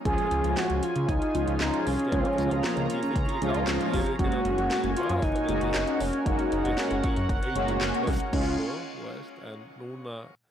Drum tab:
CC |----------------|----------------|----------------|----------------|
HH |xxxxxxxxxxxxxxox|xxxxxxxxxxxxxxox|xxxxxxxxxxxxxxox|xxxxxxxxxxxxxxox|
CP |------------x---|------------x---|------------x---|------------x---|
SD |----o-------o---|----o-------o---|----o-------o---|----o-------o---|
BD |o-------o-------|o-------o-----o-|o-------o-------|o-----o-o-----o-|

CC |x---------------|
HH |----------------|
CP |----------------|
SD |----------------|
BD |o---------------|